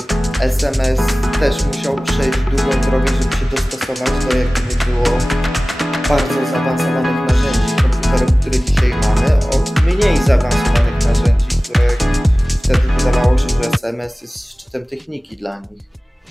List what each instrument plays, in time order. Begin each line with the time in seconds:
0.10 analog synth bass E1, synth keys E3 A3 B3 G#4, clap, open hi-hat, shaker
0.24 closed hi-hat, shaker
0.35 analog synth bass F#1, clap, closed hi-hat, shaker
0.59 open hi-hat, shaker
0.74 analog synth bass F#1, closed hi-hat, shaker
0.84 closed hi-hat, shaker
0.98 synth keys E3 A3 B3 G#4
1.09 clap, open hi-hat, shaker
1.23 synth keys E3 A3 B3 G#4, cross-stick, closed hi-hat, shaker
1.34 analog synth bass F#1, clap, closed hi-hat, shaker
1.59 analog synth bass F#1, open hi-hat, shaker
1.73 closed hi-hat, shaker
1.83 closed hi-hat, shaker
1.98 cross-stick
2.08 analog synth bass E1, synth keys E3 A3 B3 G#4, clap, open hi-hat, shaker
2.22 closed hi-hat, shaker
2.33 analog synth bass F#1, clap, closed hi-hat, shaker
2.47 cross-stick
2.57 synth keys E3 A3 B3 G#4, open hi-hat, shaker
2.72 analog synth bass F#1, clap, closed hi-hat, shaker
2.83 closed hi-hat, shaker
3.07 clap, open hi-hat, shaker
3.21 closed hi-hat, shaker
3.32 analog synth bass E1, clap, closed hi-hat, shaker
3.57 analog synth bass E1, clap, open hi-hat, shaker
3.71 closed hi-hat, shaker
3.82 clap, closed hi-hat, shaker
3.96 open hi-hat
4.06 analog synth bass D1, synth keys E3 B3 D4 G#4, clap, open hi-hat, shaker
4.21 closed hi-hat, shaker
4.31 analog synth bass E1, clap, closed hi-hat, shaker
4.56 clap, open hi-hat, shaker
4.70 analog synth bass E1, closed hi-hat, shaker
4.81 clap, closed hi-hat, shaker
5.06 synth keys E3 B3 D4 G#4, clap, open hi-hat, shaker
5.20 closed hi-hat, shaker
5.30 analog synth bass E1, synth keys E3 B3 D4 G#4, clap, closed hi-hat, shaker
5.45 clap
5.55 analog synth bass E1, clap, open hi-hat, shaker
5.69 clap, closed hi-hat, shaker
5.80 synth keys E3 B3 D4 G#4, clap, closed hi-hat, shaker
5.94 clap
6.05 analog synth bass D1, clap, open hi-hat, shaker
6.19 clap, closed hi-hat, shaker
6.30 synth keys E3 B3 D4 G#4
6.54 synth keys E3 B3 D4 G#4
6.79 synth keys E3 B3 D4 G#4
7.04 synth keys E3 B3 C#4 G#4
7.28 analog synth bass F#1, synth keys E3 A3 B3 G#4, kick, closed hi-hat, crash, shaker
7.43 closed hi-hat
7.54 analog synth bass F#1, open hi-hat, shaker
7.68 closed hi-hat, shaker
7.78 kick, clap, closed hi-hat, shaker
7.93 cross-stick, open hi-hat
8.03 analog synth bass E1, synth keys E3 A3 B3 G#4, open hi-hat, shaker
8.17 closed hi-hat, shaker
8.28 analog synth bass F#1, kick, closed hi-hat, shaker
8.42 closed hi-hat
8.53 open hi-hat, shaker
8.67 analog synth bass F#1, closed hi-hat, shaker
8.78 kick, clap, closed hi-hat, shaker
8.92 synth keys E3 A3 B3 G#4
9.02 open hi-hat, shaker
9.16 synth keys E3 A3 B3 G#4, cross-stick, closed hi-hat, shaker
9.27 analog synth bass F#1, kick, closed hi-hat, shaker
9.41 open hi-hat
9.52 analog synth bass F#1, open hi-hat, shaker
9.66 closed hi-hat, shaker
9.77 kick, clap, closed hi-hat, shaker
9.91 cross-stick, closed hi-hat
10.01 analog synth bass E1, synth keys E3 A3 B3 G#4, open hi-hat, shaker
10.16 closed hi-hat, shaker
10.26 analog synth bass F#1, kick, closed hi-hat, shaker
10.40 cross-stick, closed hi-hat
10.51 synth keys E3 A3 B3 G#4, open hi-hat, shaker
10.65 analog synth bass F#1, clap, closed hi-hat, shaker
10.76 kick, clap, closed hi-hat, shaker
11.01 open hi-hat, shaker
11.15 closed hi-hat, shaker
11.25 analog synth bass E1, kick, closed hi-hat, shaker
11.40 closed hi-hat
11.50 analog synth bass E1, open hi-hat, shaker
11.64 closed hi-hat, shaker
11.75 kick, clap, closed hi-hat, shaker
11.89 cross-stick, open hi-hat
12.00 analog synth bass D1, synth keys E3 B3 D4 G#4, open hi-hat, shaker
12.14 closed hi-hat, shaker
12.25 analog synth bass E1, kick, closed hi-hat, shaker
12.39 closed hi-hat
12.50 open hi-hat, shaker
12.64 analog synth bass E1, closed hi-hat, shaker
12.74 kick, clap, closed hi-hat, shaker
12.88 synth keys E3 B3 D4 G#4
12.99 open hi-hat, shaker
13.13 synth keys E3 B3 D4 G#4, cross-stick, closed hi-hat, shaker
13.24 analog synth bass E1, kick, closed hi-hat, shaker
13.38 open hi-hat
13.49 analog synth bass E1, open hi-hat, shaker
13.63 closed hi-hat, shaker
13.74 kick, clap, closed hi-hat, shaker